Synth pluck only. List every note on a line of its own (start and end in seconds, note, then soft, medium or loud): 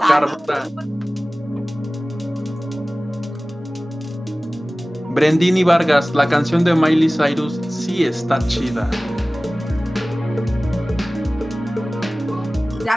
0.03 0.08 D#4 loud
4.27 4.35 D#4 medium
4.43 4.51 A#3 medium
4.53 4.67 A#3 loud
4.69 4.78 A#3 medium
4.79 4.87 F4 medium
4.95 5.04 A#3 medium
5.04 5.13 A#4 medium
5.20 5.26 D#4 medium
5.30 5.44 C#4 medium
5.46 5.51 F3 medium
5.56 5.71 G#3 loud
5.72 5.77 D#4 medium
5.82 5.96 A#3 medium
5.98 6.07 A#3 loud
6.08 6.23 A#3 medium
6.24 6.29 F4 medium
6.34 6.49 A#3 medium
6.50 6.55 A#4 medium
6.59 6.68 D#4 medium
6.76 6.84 C#4 medium
6.85 6.94 F3 medium
7.01 7.11 G#3 loud
7.11 7.20 D#4 medium
7.27 7.36 A#3 medium
7.37 7.51 A#3 loud
7.53 7.62 A#3 medium
7.63 7.78 A#4 medium
7.79 7.88 A#3 medium
7.89 8.03 F4 loud
8.05 8.14 A#3 medium
8.15 8.23 F4 loud
8.31 8.36 C#4 medium
8.41 8.55 A#3 medium
8.57 8.65 A#3 loud
8.67 8.82 A#3 medium
8.83 8.88 F4 medium
8.92 9.08 A#3 medium
9.08 9.14 A#4 medium
9.18 9.27 D#4 medium
9.34 9.43 C#4 medium
9.44 9.53 F3 medium
9.60 9.69 G#3 loud
9.70 9.78 D#4 medium
9.86 9.95 A#3 medium
9.96 10.10 A#3 loud
10.12 10.21 A#3 medium
10.22 10.30 F4 medium
10.38 10.47 A#3 medium
10.48 10.56 A#4 medium
10.63 10.69 D#4 medium
10.73 10.88 C#4 medium
10.89 10.95 F3 medium
10.99 11.14 G#3 loud
11.15 11.20 D#4 medium
11.25 11.39 A#3 medium
11.41 11.50 A#3 loud
11.51 11.66 A#3 medium
11.67 11.72 F4 medium
11.77 11.92 A#3 medium
11.93 11.98 A#4 medium
12.03 12.11 D#4 medium
12.19 12.27 C#4 medium
12.29 12.37 F3 medium
12.45 12.54 G#3 loud
12.54 12.63 D#4 medium
12.70 12.79 A#3 medium
12.80 12.87 A#3 loud